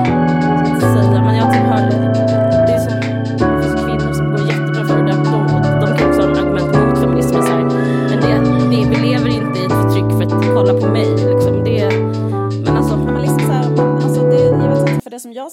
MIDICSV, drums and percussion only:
0, 0, Header, 1, 2, 480
1, 0, Start_track
1, 0, Tempo, 740741
1, 522, Time_signature, 4, 2, 24, 8
1, 9719, End_track
2, 0, Start_track
2, 0, Title_t, "Drums"
2, 32, Note_on_c, 9, 26, 60
2, 32, Note_on_c, 9, 82, 56
2, 97, Note_off_c, 9, 26, 0
2, 97, Note_off_c, 9, 82, 0
2, 179, Note_on_c, 9, 82, 41
2, 244, Note_off_c, 9, 82, 0
2, 267, Note_on_c, 9, 82, 48
2, 332, Note_off_c, 9, 82, 0
2, 422, Note_on_c, 9, 82, 51
2, 487, Note_off_c, 9, 82, 0
2, 517, Note_on_c, 9, 82, 59
2, 582, Note_off_c, 9, 82, 0
2, 660, Note_on_c, 9, 82, 45
2, 725, Note_off_c, 9, 82, 0
2, 909, Note_on_c, 9, 82, 39
2, 974, Note_off_c, 9, 82, 0
2, 992, Note_on_c, 9, 26, 67
2, 992, Note_on_c, 9, 82, 54
2, 1057, Note_off_c, 9, 26, 0
2, 1057, Note_off_c, 9, 82, 0
2, 1145, Note_on_c, 9, 82, 43
2, 1210, Note_off_c, 9, 82, 0
2, 1234, Note_on_c, 9, 82, 44
2, 1299, Note_off_c, 9, 82, 0
2, 1389, Note_on_c, 9, 82, 53
2, 1453, Note_off_c, 9, 82, 0
2, 1475, Note_on_c, 9, 82, 66
2, 1540, Note_off_c, 9, 82, 0
2, 1630, Note_on_c, 9, 82, 43
2, 1695, Note_off_c, 9, 82, 0
2, 1727, Note_on_c, 9, 82, 42
2, 1792, Note_off_c, 9, 82, 0
2, 1873, Note_on_c, 9, 82, 38
2, 1937, Note_off_c, 9, 82, 0
2, 1956, Note_on_c, 9, 26, 55
2, 1956, Note_on_c, 9, 82, 64
2, 2021, Note_off_c, 9, 26, 0
2, 2021, Note_off_c, 9, 82, 0
2, 2106, Note_on_c, 9, 82, 40
2, 2171, Note_off_c, 9, 82, 0
2, 2191, Note_on_c, 9, 82, 50
2, 2256, Note_off_c, 9, 82, 0
2, 2347, Note_on_c, 9, 82, 49
2, 2411, Note_off_c, 9, 82, 0
2, 2442, Note_on_c, 9, 82, 55
2, 2507, Note_off_c, 9, 82, 0
2, 2587, Note_on_c, 9, 82, 48
2, 2652, Note_off_c, 9, 82, 0
2, 2833, Note_on_c, 9, 82, 44
2, 2897, Note_off_c, 9, 82, 0
2, 2916, Note_on_c, 9, 26, 60
2, 2916, Note_on_c, 9, 82, 53
2, 2981, Note_off_c, 9, 26, 0
2, 2981, Note_off_c, 9, 82, 0
2, 3070, Note_on_c, 9, 82, 47
2, 3135, Note_off_c, 9, 82, 0
2, 3158, Note_on_c, 9, 82, 41
2, 3223, Note_off_c, 9, 82, 0
2, 3315, Note_on_c, 9, 82, 50
2, 3380, Note_off_c, 9, 82, 0
2, 3397, Note_on_c, 9, 82, 66
2, 3462, Note_off_c, 9, 82, 0
2, 3551, Note_on_c, 9, 82, 44
2, 3616, Note_off_c, 9, 82, 0
2, 3650, Note_on_c, 9, 82, 51
2, 3715, Note_off_c, 9, 82, 0
2, 3795, Note_on_c, 9, 82, 39
2, 3860, Note_off_c, 9, 82, 0
2, 3875, Note_on_c, 9, 26, 60
2, 3875, Note_on_c, 9, 82, 57
2, 3940, Note_off_c, 9, 26, 0
2, 3940, Note_off_c, 9, 82, 0
2, 4026, Note_on_c, 9, 82, 43
2, 4090, Note_off_c, 9, 82, 0
2, 4111, Note_on_c, 9, 82, 48
2, 4175, Note_off_c, 9, 82, 0
2, 4267, Note_on_c, 9, 82, 50
2, 4332, Note_off_c, 9, 82, 0
2, 4361, Note_on_c, 9, 82, 64
2, 4426, Note_off_c, 9, 82, 0
2, 4504, Note_on_c, 9, 82, 44
2, 4569, Note_off_c, 9, 82, 0
2, 4746, Note_on_c, 9, 82, 42
2, 4811, Note_off_c, 9, 82, 0
2, 4836, Note_on_c, 9, 26, 61
2, 4836, Note_on_c, 9, 82, 60
2, 4900, Note_off_c, 9, 26, 0
2, 4900, Note_off_c, 9, 82, 0
2, 4989, Note_on_c, 9, 82, 43
2, 5054, Note_off_c, 9, 82, 0
2, 5082, Note_on_c, 9, 82, 47
2, 5147, Note_off_c, 9, 82, 0
2, 5236, Note_on_c, 9, 82, 52
2, 5301, Note_off_c, 9, 82, 0
2, 5321, Note_on_c, 9, 82, 57
2, 5386, Note_off_c, 9, 82, 0
2, 5474, Note_on_c, 9, 82, 44
2, 5539, Note_off_c, 9, 82, 0
2, 5568, Note_on_c, 9, 82, 49
2, 5633, Note_off_c, 9, 82, 0
2, 5716, Note_on_c, 9, 82, 43
2, 5781, Note_off_c, 9, 82, 0
2, 5796, Note_on_c, 9, 26, 60
2, 5796, Note_on_c, 9, 82, 57
2, 5861, Note_off_c, 9, 26, 0
2, 5861, Note_off_c, 9, 82, 0
2, 5944, Note_on_c, 9, 82, 46
2, 6009, Note_off_c, 9, 82, 0
2, 6030, Note_on_c, 9, 82, 45
2, 6095, Note_off_c, 9, 82, 0
2, 6187, Note_on_c, 9, 82, 48
2, 6252, Note_off_c, 9, 82, 0
2, 6281, Note_on_c, 9, 82, 61
2, 6346, Note_off_c, 9, 82, 0
2, 6425, Note_on_c, 9, 82, 45
2, 6490, Note_off_c, 9, 82, 0
2, 6668, Note_on_c, 9, 82, 34
2, 6733, Note_off_c, 9, 82, 0
2, 6753, Note_on_c, 9, 26, 59
2, 6753, Note_on_c, 9, 82, 58
2, 6818, Note_off_c, 9, 26, 0
2, 6818, Note_off_c, 9, 82, 0
2, 6906, Note_on_c, 9, 82, 46
2, 6970, Note_off_c, 9, 82, 0
2, 6998, Note_on_c, 9, 82, 42
2, 7062, Note_off_c, 9, 82, 0
2, 7150, Note_on_c, 9, 82, 48
2, 7215, Note_off_c, 9, 82, 0
2, 7239, Note_on_c, 9, 82, 65
2, 7303, Note_off_c, 9, 82, 0
2, 7391, Note_on_c, 9, 82, 41
2, 7456, Note_off_c, 9, 82, 0
2, 7631, Note_on_c, 9, 82, 40
2, 7696, Note_off_c, 9, 82, 0
2, 7713, Note_on_c, 9, 26, 63
2, 7713, Note_on_c, 9, 82, 59
2, 7778, Note_off_c, 9, 26, 0
2, 7778, Note_off_c, 9, 82, 0
2, 7863, Note_on_c, 9, 82, 38
2, 7928, Note_off_c, 9, 82, 0
2, 8104, Note_on_c, 9, 82, 43
2, 8169, Note_off_c, 9, 82, 0
2, 8200, Note_on_c, 9, 82, 55
2, 8265, Note_off_c, 9, 82, 0
2, 8343, Note_on_c, 9, 82, 47
2, 8408, Note_off_c, 9, 82, 0
2, 8592, Note_on_c, 9, 82, 38
2, 8656, Note_off_c, 9, 82, 0
2, 8676, Note_on_c, 9, 26, 56
2, 8676, Note_on_c, 9, 82, 60
2, 8740, Note_off_c, 9, 26, 0
2, 8740, Note_off_c, 9, 82, 0
2, 8827, Note_on_c, 9, 82, 46
2, 8892, Note_off_c, 9, 82, 0
2, 8918, Note_on_c, 9, 82, 43
2, 8983, Note_off_c, 9, 82, 0
2, 9073, Note_on_c, 9, 82, 50
2, 9138, Note_off_c, 9, 82, 0
2, 9162, Note_on_c, 9, 82, 62
2, 9227, Note_off_c, 9, 82, 0
2, 9317, Note_on_c, 9, 82, 42
2, 9381, Note_off_c, 9, 82, 0
2, 9557, Note_on_c, 9, 82, 37
2, 9622, Note_off_c, 9, 82, 0
2, 9635, Note_on_c, 9, 26, 53
2, 9635, Note_on_c, 9, 82, 57
2, 9700, Note_off_c, 9, 26, 0
2, 9700, Note_off_c, 9, 82, 0
2, 9719, End_track
0, 0, End_of_file